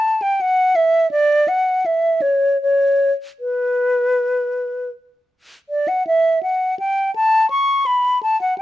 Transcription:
flute
Already playing: A5
0.22 G5
0.41 F#5
0.76 E5
1.11 D5
1.48 F#5
1.86 E5
2.22 C#5
2.62 C#5
3.40 B4
5.70 D5
5.88 F#5
6.07 E5
6.43 F#5
6.79 G5
7.16 A5
7.50 C#6
7.86 B5
8.23 A5
8.41 F#5
8.58 G5

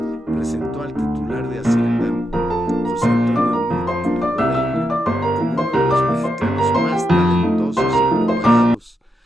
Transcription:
upright piano
Already playing: G3 A#3 D#4 G4 A#4 D#5
0.27 D#2 D#3
0.61 C2 C3
0.95 D2 D3
1.29 C2 C3
1.65 A#1 A#2
1.99 F3 A#3 D4
2.33 F2 F3 A#4 A#5
2.50 A4 A5
2.67 F3 A#3 D4
2.85 A#4 A#5
3.02 A#1 A#2 C5 C6
3.36 F3 A#3 D4 D5 D6
3.53 A#4 A#5
3.70 F2 F3
3.87 C5 C6
4.04 F3 A#3 D4
4.22 D5 D6
4.38 C2 C3 E5 E6
4.55 E5 E6
4.73 E3 A#3 E4
4.90 D5 D6
5.06 G1 G2 C5 C6
5.22 A#4 A#5
5.40 E3 A#3 E4
5.57 C5 C6
5.73 C2 C3 A#4 A#5
5.91 D5 D6
6.07 E3 A#3 E4
6.24 C5 C6
6.41 G1 G2
6.58 A#4 A#5
6.74 E3 A#3 E4 C5 C6
6.92 G4 G5
7.09 F2 F3
7.43 F3 A3 D#4
7.77 C2 C3 C5 C6
7.93 A#4 A#5
8.11 F3 A3 D#4
8.28 C5 C6
8.44 A#1 A#2 D5 A#5 D6

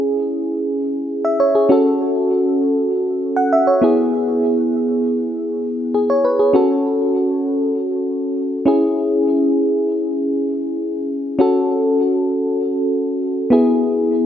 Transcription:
fm electric piano
Already playing: C#4 E4 G#4
1.25 E5
1.40 C#5
1.55 G#4
1.69 C#4 F#4 A4
3.36 F#5
3.53 E5
3.67 C#5
3.82 B3 E4 G#4
5.94 G#4
6.10 C#5
6.25 B4
6.39 G#4
6.53 C#4 F#4 A4
8.66 C#4 E4 G#4
11.39 C#4 F#4 A4
13.50 B3 E4 G#4

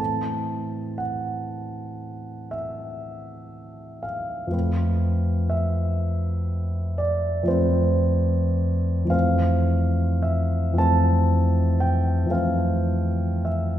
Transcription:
grand piano
Already playing: A2 E3 A3 C4 A4 A5
0.98 F#5
2.51 E5
4.03 F5
4.47 F2 F3 A3
4.52 C4 B4
5.50 E5
6.98 D5
7.43 F2 F3 A3
7.48 C4 B4 C5
9.05 F2 E3 A3
9.10 C4 C5 F5
10.22 E5
10.73 F2 E3 A3
10.78 C4 C5 A5
11.80 G5
12.26 F2 E3 A3
12.30 C4 C5 F5
13.45 E5

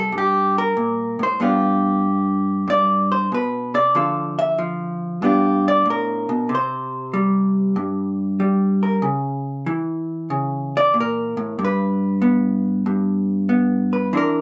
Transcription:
hollow-body jazz guitar
Already playing: C3 G3 E4 A4
0.12 G2
0.18 G4
0.58 A#4
0.77 A#2
1.19 A2 C5
1.40 G2 B3 D4 F4 G4
2.68 G2 D5
3.12 C5
3.32 B2 B4
3.74 C3 D5
3.95 D3 F3 F4 A4
4.39 E5
4.58 F3
5.22 G2 B3 D4 F4 G4
5.68 D5
5.86 A2
5.90 A#4
6.29 B2
6.49 C3
6.55 C5
7.14 G3
7.76 G2
8.40 G3
8.83 A#4
9.02 C#3
9.66 E3
10.30 C#3
10.77 D5
10.94 A#2
11.00 A#4
11.37 A2
11.59 G2
11.65 B4
12.22 B3
12.86 G2
13.49 B3
13.93 B4
14.13 E3 C4 D4
14.17 A#4

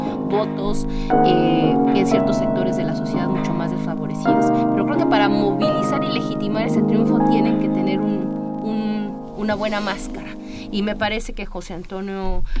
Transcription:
grand piano
0.06 G#1
1.10 D#3 A#3 C4 G#4 F#5
1.62 C#3 A#3 C#4 F#4
2.11 G#1 E5
3.14 G#1
4.25 C3 A#3 D#4 G4 F5
4.93 C#3 C#4 D#4 F4
5.62 G#1 D#5
6.53 G#1
6.64 D#2
6.76 G#3
6.87 A#3
6.98 C4
7.09 D#4
7.20 G#5

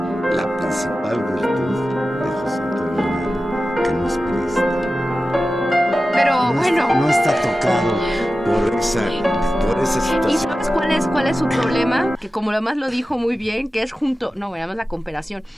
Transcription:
upright piano
Already playing: F2
0.10 G#3
0.23 C5
0.37 C4
0.63 D#4
0.90 C4
1.17 G#3
1.43 C3 A#4
1.69 G#3
1.95 C4
2.21 D#4
2.46 C4
2.72 G#3
2.98 F2 G#4
3.25 G#3
3.52 C4
3.77 F4 A#4
4.04 C4
4.30 G#3
4.56 F2 C5
4.83 C3
5.09 C4
5.34 F4 C#5
5.61 C4
5.72 F5
5.87 G#3
5.93 D#5
6.13 F2 F5
6.39 G#3
6.65 A#3
6.89 F4 G5
7.09 F5
7.16 A#3
7.28 D#5
7.42 G#3
7.67 F3 C#5
7.92 G#3
8.19 A#3
8.45 F4
8.72 A#3
8.97 G#3
9.24 F2 C#5
9.53 G3
9.82 C4
10.09 E4 C5
10.35 C4
10.63 G3
10.91 F2
11.17 C3
11.44 C4
11.71 E4
11.97 C4

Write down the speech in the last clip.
la principal virtud de. José Antonio Vid? Que no es prista. Pero bueno. no está tocado por esa, por esa situación. ¿Y sabes cuál es, cuál es su problema? Que como además lo dijo muy bien, que es junto, no, además la comparación,